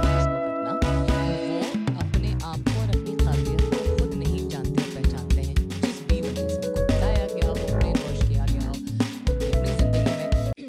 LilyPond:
<<
  \new Staff \with { instrumentName = "Analog synth lead" } { \time 4/4 \key b \mixolydian \tempo 4 = 114 e''2. r4 | r1 | r1 | r1 |
r1 | }
  \new Staff \with { instrumentName = "Tine electric piano" } { \time 4/4 \key b \mixolydian <cis' e' b' dis''>8 r4 <cis' e' b' dis''>8 <cis' e' b' dis''>8 r4. | r4. a'16 gis'16 a'8 gis'16 a'16 b'16 a'8 gis'16 | fis'4. r2 b'16 gis'16 | cis''8 b'16 cis''16 dis''16 b'8 a'16 gis'4. r8 |
r4. b'16 a'16 e''8 dis''16 dis''16 e''16 dis''8 cis''16 | }
  \new Staff \with { instrumentName = "Tine electric piano" } { \time 4/4 \key b \mixolydian r1 | r4. <dis a cis'>2 <e fis cis'>8~ | <e fis cis'>2.~ <e fis cis'>8 <fis gis dis'>8~ | <fis gis dis'>2.~ <fis gis dis'>8 r8 |
<gis b cis'>8 r2 <gis b cis'>8 r4 | }
  \new Staff \with { instrumentName = "Horn section" } { \time 4/4 \key b \mixolydian <gis b e' b'>8 r4 <gis b e' b'>8 <gis b e' b'>8 r4. | r1 | r1 | r1 |
r1 | }
  \new Staff \with { instrumentName = "Upright bass" } { \clef bass \time 4/4 \key b \mixolydian cis,8 r4 cis,8 cis,8 r4. | b,,8 r16 b,,16 a,,8 r8 cis,8 b,,8 r16 dis,16 d,16 cis,16 | d,8 r16 d16 r8 e,8 d,8 fis,8 r8 e,8~ | e,8 r16 e,,16 fis,,8 r8 e,,8 gis,,8 r16 fis,,16 a,,16 gis,,16 |
a,,8 r16 a,16 r8 a,,8 b,,8 a,,8 r8 a,,8 | }
  \new DrumStaff \with { instrumentName = "Drums" } \drummode { \time 4/4 <cymc bd sn>4 r8 <bd sn>8 <cymc bd sn>4 sn16 tommh16 toml16 tomfh16 | <hh bd>16 hh16 hh16 hh16 sn16 hh16 <hh bd>16 hh16 <hh bd>16 <hh sn>16 hh16 <hh bd sn>16 sn16 hh16 <hh bd>16 hh16 | hh16 hh16 hh16 hh16 sn16 hh16 <hh bd>16 hh16 <hh bd>16 hh16 <hh bd>16 <hh sn>16 sn16 hh16 <hh bd>16 <hh sn>16 | hh16 hh16 hh16 hh16 sn16 hh16 <hh bd>16 hh16 <hh bd>16 <hh sn>16 hh16 <hh bd>16 sn16 hh16 <hh bd>16 hh16 |
hh16 hh16 hh16 hh16 sn16 hh16 <hh bd>16 <hh sn>16 <hh bd>16 <hh sn>16 <hh bd>16 <hh sn>16 sn16 hh16 <hho bd>16 hh16 | }
>>